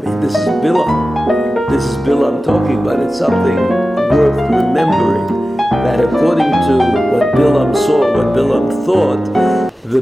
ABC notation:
X:1
M:4/4
L:1/8
Q:"Swing" 1/4=149
K:Ablyd
V:1 name="Grand piano"
z e _g b _c' a e B- | B4 z4 | B c _d =d e f _g a | [=ab]3 _a g B d g |
a g f e d F A d- | d2 z4 [_G_g]2 |]
V:2 name="Grand piano"
A,,2 [A,B,_C_G] z E,,2 [A,B,CG] z | _D,,2 [_C_DF] z [A,,,A,,]2 [CDF] z | [_G,,B,]2 [_G,B,F] z _D,,2 [G,B,F] z | G,,2 [G,B,F] z C,,2 [B,C=E] z |
F,,2 [A,EFG] z [C,,C,]2 [A,EFG] z | B,,,2 [A,B,D] z A,,2 [_G,A,=A,C] z |]